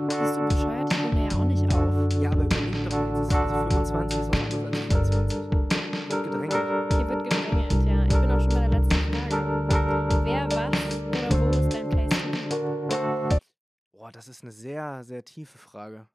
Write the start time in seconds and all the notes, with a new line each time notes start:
Already playing: D3 D4 F#4 A4
0.08 D3 D4 F#4, closed hi-hat
0.14 A4
0.50 kick, closed hi-hat
0.90 snare, closed hi-hat
1.12 kick
1.30 F#2, closed hi-hat
1.69 D3 D4 F#4, kick, closed hi-hat
1.75 A4
2.11 closed hi-hat
2.32 kick
2.51 A1, snare, closed hi-hat
2.73 snare
2.91 D3 D4 F#4 A4, closed hi-hat
3.28 D3 D4 F#4, kick, closed hi-hat
3.34 A4
3.70 kick, closed hi-hat
4.11 closed hi-hat
4.33 A2, snare
4.51 closed hi-hat
4.73 snare
4.89 G1 G3 D4 A4, kick, closed hi-hat
4.95 A#4
5.12 closed hi-hat
5.30 closed hi-hat
5.52 kick
5.70 snare, closed hi-hat
5.93 snare
6.10 G3 D4 A4 A#4, closed hi-hat
6.49 G3 D4 A4, closed hi-hat
6.55 A#4
6.91 kick, closed hi-hat
7.31 snare, closed hi-hat
7.52 kick
7.70 C2, closed hi-hat
8.09 G3 D4 A4, kick, closed hi-hat
8.15 A#4
8.51 closed hi-hat
8.72 kick
8.90 D2, snare, closed hi-hat
9.13 snare
9.30 G3 D4 A4 A#4, closed hi-hat
9.69 G3 D4 A4, kick, closed hi-hat
9.75 A#4
10.10 kick, closed hi-hat
10.51 D5, closed hi-hat
10.73 snare
10.91 closed hi-hat
11.13 snare
11.29 D2 D3 D4 F#4 C5, kick, closed hi-hat
11.35 A4
11.53 closed hi-hat
11.71 closed hi-hat
11.92 kick
12.11 snare, closed hi-hat
12.33 snare
12.50 D3 D4 F#4 A#4, closed hi-hat
12.89 D3 A3 F#4 C5, closed hi-hat
12.95 A4
13.31 D5, kick, closed hi-hat